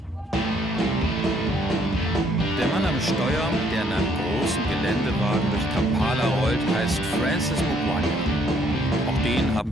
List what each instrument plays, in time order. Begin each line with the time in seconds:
0.33 picked electric bass A1, distorted electric guitar A2 E3 A3, kick, snare, crash
0.78 picked electric bass C2, distorted electric guitar C3 G3 C4, snare, crash
1.01 picked electric bass A1, distorted electric guitar A2 E3 A3, kick
1.24 snare, crash
1.47 picked electric bass G1, distorted electric guitar G2 D3 G3, kick
1.70 snare, crash
1.92 picked electric bass A1, distorted electric guitar A2 E3 A3, kick
2.15 picked electric bass A1, distorted electric guitar A2 E3, kick, snare, crash
2.38 picked electric bass G2, distorted electric guitar G3 D4 G4, kick
2.62 snare, crash
2.84 picked electric bass A1, distorted electric guitar A2 E3 A3, kick
3.07 picked electric bass C2, distorted electric guitar C3 G3 C4, snare, crash
3.29 picked electric bass D2, distorted electric guitar D3 A3 D4, kick
3.52 picked electric bass A1, distorted electric guitar A2 E3 A3, snare, crash
3.97 picked electric bass D2, distorted electric guitar D3 A3 D4, kick, snare, crash
4.42 picked electric bass F2, distorted electric guitar F3 C4 F4, snare, crash
4.65 picked electric bass D2, distorted electric guitar D3 A3 D4, kick
4.87 snare, crash
5.09 picked electric bass C2, distorted electric guitar C3 G3 C4, kick
5.32 snare, crash
5.54 picked electric bass D2, distorted electric guitar D3 A3 D4, kick
5.77 picked electric bass D2, distorted electric guitar D3 A3, kick, snare, crash
5.99 picked electric bass C3, distorted electric guitar C4 G4 C5, kick
6.22 snare, crash
6.45 picked electric bass D2, distorted electric guitar D3 A3 D4, kick
6.67 picked electric bass F2, distorted electric guitar F3 C4 F4, snare, crash
6.91 picked electric bass G2, distorted electric guitar G3 D4 G4, kick
7.12 picked electric bass D2, distorted electric guitar D3 A3 D4, snare, crash
7.58 picked electric bass D2, distorted electric guitar D3 A3 D4, kick, snare, crash
8.02 picked electric bass F2, distorted electric guitar F3 C4 F4, snare, crash
8.25 picked electric bass D2, distorted electric guitar D3 A3 D4, kick
8.48 snare, crash
8.71 picked electric bass C2, distorted electric guitar C3 G3 C4, kick
8.92 snare, crash
9.16 picked electric bass D2, distorted electric guitar D3 A3 D4, kick
9.37 picked electric bass D2, distorted electric guitar D3 A3, kick, snare, crash